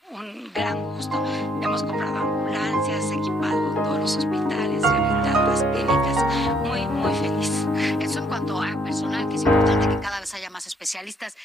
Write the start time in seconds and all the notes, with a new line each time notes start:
0.55 G#2 G#4 D#5 G#5
0.70 D#3
0.84 G#3
0.99 C4
1.11 D#4 C5 G#5 C6
1.27 C4
1.40 G#3
1.54 D#3
1.65 G#3 D#5 C6 D#6
1.82 D#3
1.93 G#3 A#4 A#5
2.08 C4
2.20 D#4 C5 G#5 C6
2.35 C4
2.48 G#3
2.62 D#3
2.73 G#2 C5 G#5 C6
2.87 D#3
3.03 G#3
3.14 D#4
3.27 F#4
3.40 D#4
3.51 G#3 A#4 A#5
3.65 D#3
3.76 G#3 G#4 D#5 G#5
3.90 D#3
4.04 G#3
4.18 D#4
4.31 F#4
4.46 D#4
4.58 G#3
4.71 D#3
4.83 C#2 F5 C#6 F6
4.98 G#2
5.10 G#3
5.22 C#4
5.35 F4 D#5 D#6
5.47 G#4
5.60 C#5
5.75 G#4
5.88 C#2 C#5 A#5 C#6
6.03 C#3
6.17 A#3 A#4 G5 A#5
6.33 C#4
6.46 D#2
6.61 A#2
6.74 G3
6.89 C#4
7.03 G#2 G#4 D#5 G#5
7.20 D#3
7.36 G#3
7.52 C4
7.67 D#4
7.82 C4
7.96 G#3
8.11 D#3
8.28 G#3
8.42 D#3
8.59 G#3
8.75 C4
8.89 D#4
9.04 C4
9.19 G#3
9.34 D#3
9.45 G#1 D#2 G#3 C4 D#4 G#4